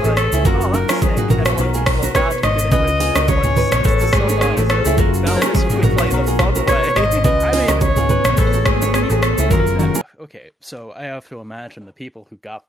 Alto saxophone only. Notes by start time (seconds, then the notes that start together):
Already playing: G#4
0.18 A4
0.46 F#4
0.74 A#4
1.03 G#4
1.31 F#4
2.16 C#5
2.44 D#5
2.72 D#5
3.29 C#5
3.86 A4
4.14 G#4
4.42 G#4
4.71 A4
4.99 F#4
5.27 A#4
5.56 G#4
5.84 F#4
6.69 C#5
6.97 D#5
7.26 D#5
7.76 D#5
7.82 C#5
8.39 A4
8.67 G#4
8.95 G#4
9.03 A4
9.11 G#4
9.23 A4
9.52 A#4
9.80 A#4